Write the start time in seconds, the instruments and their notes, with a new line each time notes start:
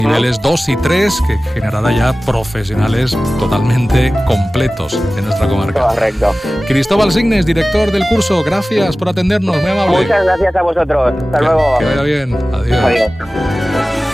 0.03 upright bass A2, grand piano B5
0.17 upright bass G2
0.29 upright bass E2, grand piano E5
0.43 upright bass F2, grand piano G5
0.69 grand piano B3 E4 F4 A4 B5
0.79 upright bass E2
0.85 grand piano C6
1.08 grand piano B5
1.19 upright bass D2, grand piano A5
1.46 grand piano C5
1.57 upright bass C2, grand piano E5
1.85 grand piano E3 A3 D4 G4 A5
1.96 upright bass B1
2.00 grand piano G5
2.34 upright bass A1
2.74 upright bass G1, grand piano D3 G3 C4 F4
3.11 upright bass F1, grand piano E3 A3 D4 G4 C6
3.38 grand piano B5
3.50 upright bass A1, grand piano D3 G3 C4 F4 A5
3.89 upright bass C2, grand piano D3 G3 C4 F4 G5
4.15 grand piano E5
4.26 upright bass F2
4.30 grand piano F5
4.55 grand piano D5
4.65 upright bass A2, grand piano E5
4.92 grand piano F3 B3 E4 A4 C5
5.03 upright bass G2, grand piano B4
5.30 grand piano E5
5.40 upright bass E2, grand piano D3 G3 C4 G4
5.79 upright bass C2
6.16 upright bass A#1
6.23 soprano saxophone C5
6.44 grand piano D#3 A3 D4 G4 C5, soprano saxophone A#4
6.56 upright bass A1
6.62 soprano saxophone D5
6.83 soprano saxophone A4, muted upright bass stroke
6.95 upright bass G1, grand piano D3 G3 A#3 C4 F4
7.34 upright bass A#1
7.61 soprano saxophone D#5
7.73 upright bass D2, soprano saxophone D5
8.00 soprano saxophone F5
8.11 upright bass F2
8.16 soprano saxophone C5
8.50 upright bass A2
8.76 grand piano D3 G3 C4 F4 A#4
8.89 upright bass G#2
9.27 upright bass G2
9.53 soprano saxophone D5
9.63 upright bass F2
9.68 soprano saxophone C5
9.90 grand piano D3 G3 C4 F4 A#4, soprano saxophone A4
10.01 upright bass D#2
10.05 soprano saxophone A#4
10.40 upright bass D2
10.79 upright bass C2
11.05 grand piano G3 C4 F#4 B4 E5
11.17 upright bass B1
11.55 upright bass G1, soprano saxophone E5
11.80 grand piano E3 A3 D4 G4 C5, soprano saxophone D5
11.92 upright bass B1
12.19 muted upright bass stroke
12.29 upright bass C2, grand piano G3 C4 F#4 B4 E5
12.69 upright bass D2, grand piano F#3 B3 E4 A4 D5, soprano saxophone F#5
12.95 soprano saxophone E5
13.06 upright bass E2
13.34 grand piano D3 G3 C4 F#4 B4
13.45 upright bass G2
13.73 grand piano A#3 D4 E4 G4 C5